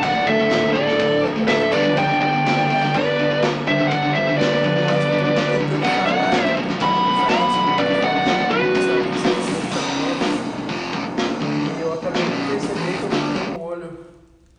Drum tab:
CC |x---x---x---x---|x---x---x---x---|x---x---x---x---|x---x---x---x---|
HH |----------------|----------------|----------------|----------------|
SD |----o--o----o---|----o--o----o---|----o--o----o---|----o--o----o---|
BD |o-o---o-o-----o-|o-o---o-o-----o-|o-o---o-o-----o-|o-o---o-o-----o-|

CC |x---x---x---x---|x---------------|----------------|
HH |----------------|----o---o---o---|o---o---o---o---|
SD |----o------oo---|----o-------o---|----o-------o---|
BD |o-o---o-o-----o-|o-------o-o---o-|o----o--o-----o-|